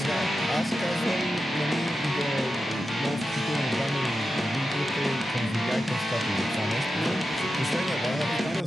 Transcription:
0.05 fingered electric bass F#1, distorted electric guitar F#2 C#3 F#3, kick, crash
0.22 fingered electric bass G1, distorted electric guitar G2 D3 G3, crash
0.38 fingered electric bass D#1, distorted electric guitar D#2 A#2 D#3, crash
0.54 fingered electric bass D1, distorted electric guitar D2 A2, crash
0.71 fingered electric bass D#1, distorted electric guitar D#2 A#2 D#3, snare, crash
0.88 crash
1.05 fingered electric bass D1, distorted electric guitar D2 A2 D3, snare
1.21 floor tom
1.38 fingered electric bass D1, distorted electric guitar D2 A2 D3, kick, crash
1.55 crash
1.71 fingered electric bass D#1, distorted electric guitar D#2 A#2 D#3, snare, crash
1.87 fingered electric bass D1, distorted electric guitar D2 A2 D3, kick, crash
2.04 fingered electric bass F#1, distorted electric guitar F#2 C#3 F#3, kick, crash
2.20 fingered electric bass G1, distorted electric guitar G2 D3 G3, kick, crash
2.37 fingered electric bass F#1, distorted electric guitar F#2 C#3 F#3, snare, crash
2.53 fingered electric bass D1, distorted electric guitar D2 A2 D3, kick, crash
2.71 fingered electric bass D1, distorted electric guitar D2 A2, kick, crash
2.88 fingered electric bass A#1, distorted electric guitar A#2 F3 A#3, kick, crash
3.05 fingered electric bass D1, distorted electric guitar D2 A2, snare, crash
3.21 fingered electric bass A1, distorted electric guitar A2 E3 A3, kick, crash
3.38 crash
3.55 fingered electric bass D1, distorted electric guitar D2 A2 D3, kick, crash
3.72 fingered electric bass D#1, distorted electric guitar D#2 A#2 D#3, snare, crash
3.88 fingered electric bass F#1, distorted electric guitar F#2 C#3 F#3, kick, crash
4.05 fingered electric bass D1, distorted electric guitar D2 A2 D3, kick, crash
4.21 crash
4.38 fingered electric bass D#1, distorted electric guitar D#2 A#2 D#3, snare, crash
4.54 fingered electric bass D1, distorted electric guitar D2 A2 D3, kick, crash
4.71 fingered electric bass F#1, distorted electric guitar F#2 C#3 F#3, kick, crash
4.88 fingered electric bass G1, distorted electric guitar G2 D3 G3, kick, crash
5.04 fingered electric bass F#1, distorted electric guitar F#2 C#3 F#3, snare, crash
5.21 fingered electric bass D1, distorted electric guitar D2 A2 D3, kick, crash
5.37 fingered electric bass D1, distorted electric guitar D2 A2, kick, crash
5.54 fingered electric bass A#1, distorted electric guitar A#2 F3 A#3, kick, crash
5.71 fingered electric bass D1, distorted electric guitar D2 A2, snare, crash
5.88 fingered electric bass A1, distorted electric guitar A2 E3 A3, kick, crash
6.05 crash
6.20 fingered electric bass D1, distorted electric guitar D2 A2 D3, kick, crash
6.38 fingered electric bass D#1, distorted electric guitar D#2 A#2 D#3, snare, crash
6.54 fingered electric bass F#1, distorted electric guitar F#2 C#3 F#3, kick, crash
6.71 fingered electric bass D1, distorted electric guitar D2 A2 D3, kick, crash
6.89 crash
7.05 fingered electric bass D#1, distorted electric guitar D#2 A#2 D#3, snare, crash
7.21 fingered electric bass D1, distorted electric guitar D2 A2 D3, kick, crash
7.38 fingered electric bass F#1, distorted electric guitar F#2 C#3 F#3, kick, crash
7.55 fingered electric bass G1, distorted electric guitar G2 D3 G3, kick, crash
7.71 fingered electric bass F#1, distorted electric guitar F#2 C#3 F#3, snare, crash
7.88 fingered electric bass D1, distorted electric guitar D2 A2 D3, kick, crash
8.05 fingered electric bass D1, distorted electric guitar D2 A2, kick, crash
8.20 fingered electric bass A#1, distorted electric guitar A#2 F3 A#3, kick, crash
8.38 fingered electric bass D1, distorted electric guitar D2 A2, snare, crash
8.55 fingered electric bass A1, distorted electric guitar A2 E3 A3, kick, crash

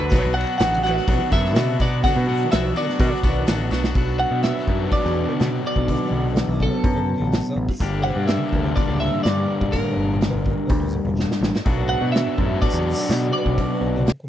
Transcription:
Already playing: distorted electric guitar F#3 A3 D4 F#4, clean electric guitar B4
0.00 picked electric bass D2
0.11 picked electric bass B1, distorted electric guitar B2 F#3 B3 D4 F#4, kick, open hi-hat, tambourine
0.24 picked electric bass B1
0.34 distorted electric guitar B2 F#3 B3 D4, clean electric guitar F#5, tambourine
0.38 distorted electric guitar F#4
0.58 picked electric bass A1, distorted electric guitar B2 F#3 B3 D4 F#4, clean electric guitar F#5, snare, open hi-hat, tambourine
0.83 distorted electric guitar B2 F#3 B3 D4 F#4, clean electric guitar F#5, tambourine
0.97 snare
1.07 picked electric bass B1, distorted electric guitar B2 F#3 B3 D4 F#4, kick, open hi-hat
1.30 picked electric bass F#2, distorted electric guitar B2 F#3 B3 D4 F#4, clean electric guitar E5, kick, tambourine
1.45 snare
1.55 distorted electric guitar B2 F#3 B3 D4 F#4, picked electric bass B2, snare, open hi-hat, tambourine
1.79 distorted electric guitar B2 F#3 B3 D4 F#4, clean electric guitar D5, kick, tambourine
2.03 distorted electric guitar B2 F#3 B3 D4 F#4, clean electric guitar F#5, kick, open hi-hat, tambourine
2.16 picked electric bass B2
2.26 distorted electric guitar B2 F#3 B3 D4 F#4, tambourine
2.49 distorted electric guitar B2 F#3 B3 D4 F#4, clean electric guitar E5, snare, open hi-hat, tambourine
2.53 picked electric bass B1
2.74 distorted electric guitar B2 F#3 B3 D4 F#4, clean electric guitar D5, tambourine
2.89 snare
2.99 distorted electric guitar B2 F#3 B3 D4 F#4, picked electric bass B2, kick, open hi-hat, tambourine
3.23 picked electric bass B1, distorted electric guitar B2 F#3 B3 D4 F#4, kick, tambourine
3.47 picked electric bass A1, distorted electric guitar B2 F#3 B3 D4 F#4, snare, open hi-hat, tambourine
3.70 picked electric bass B1, distorted electric guitar B2 F#3 B3 D4 F#4, snare, tambourine
3.84 snare
3.94 picked electric bass B1, distorted electric guitar B2 F#3 B3 D4 F#4, kick, open hi-hat
4.20 clean electric guitar F#5
4.31 picked electric bass B2
4.43 clean electric guitar E5, snare, open hi-hat
4.67 picked electric bass F#2, kick
4.91 clean electric guitar D5, kick, open hi-hat
5.05 picked electric bass E2, snare
5.40 picked electric bass B2, snare, open hi-hat
5.67 clean electric guitar D5
5.76 picked electric bass B1, kick
5.88 kick, open hi-hat
6.11 picked electric bass B1
6.36 snare, open hi-hat
6.48 picked electric bass B1
6.60 clean electric guitar A4, kick
6.84 picked electric bass F#2, kick, open hi-hat
7.21 picked electric bass A1
7.32 snare, open hi-hat
7.56 picked electric bass A1
7.69 kick
7.80 picked electric bass G1, distorted electric guitar G2 D3 G3 A#3 D4 G4, kick, open hi-hat
8.04 clean electric guitar F#5
8.16 picked electric bass G2
8.28 clean electric guitar E5, snare, open hi-hat
8.53 picked electric bass D2, kick
8.76 clean electric guitar D5, kick, open hi-hat
8.88 picked electric bass C#2
9.00 clean electric guitar E5
9.23 picked electric bass G2, clean electric guitar D5, snare, open hi-hat
9.61 picked electric bass G1, kick
9.72 clean electric guitar A#4, kick, open hi-hat
9.97 picked electric bass G1
10.21 snare, open hi-hat
10.34 picked electric bass G1
10.46 kick
10.69 picked electric bass D2, kick, open hi-hat
11.05 picked electric bass E1
11.19 snare
11.31 snare
11.41 picked electric bass A1, snare
11.56 snare
11.64 picked electric bass B1, distorted electric guitar B2 F#3 B3 D4 F#4, kick, open hi-hat
11.89 clean electric guitar F#5
12.02 picked electric bass B2
12.12 clean electric guitar E5, snare, open hi-hat
12.38 picked electric bass F#2, kick
12.62 clean electric guitar D5, kick, open hi-hat
12.73 picked electric bass E2
13.09 picked electric bass B2, snare, open hi-hat
13.33 clean electric guitar D5
13.46 picked electric bass B1, kick
13.58 kick, open hi-hat
13.81 picked electric bass B1
14.07 snare, open hi-hat

